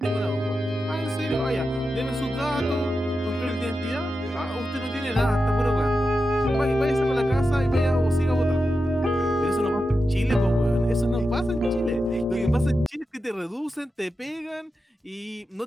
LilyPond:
<<
  \new Staff \with { instrumentName = "Alto saxophone" } { \time 6/8 \key aes \major \tempo 4. = 47 r2. | r2. | aes'4. g'4 f'8 | ees'4. aes'4 r8 |
r2. | }
  \new Staff \with { instrumentName = "Tine electric piano" } { \time 6/8 \key aes \major <c' g' aes' ees''>4. <c' g' bes' e''>4. | <c' f' aes' d'' ees''>2. | <ces' c' aes' ees'' g''>4 r8 <c' g' bes' des'' e''>4 r8 | <c' f' aes' ees''>4 r8 <c' f' aes' bes'>4 r8 |
<bes f' aes' d''>4 r8 <bes f' aes' c''>4 r8 | }
  \new Staff \with { instrumentName = "Tine electric piano" } { \clef bass \time 6/8 \key aes \major aes,4. <c, c>4. | f,2. | aes,4. c4. | r2. |
bes,4. r4. | }
  \new Staff \with { instrumentName = "Tonewheel organ" } { \time 6/8 \key aes \major << { r2. | r2 ees''8 aes''8 | r2. | r2. |
r2. | } \\ { <aes ees' c'' g''>4. <bes e' g' c''>4. | <aes ees' f' ces'' c''>2. | r2. | r2. |
r2. | } >> }
  \new Staff \with { instrumentName = "Fingered electric bass" } { \clef bass \time 6/8 \key aes \major r2. | r2. | aes,,4. c,4 g,,8 | f,,2~ f,,8 aes,,8 |
bes,,2~ bes,,8 d,8 | }
>>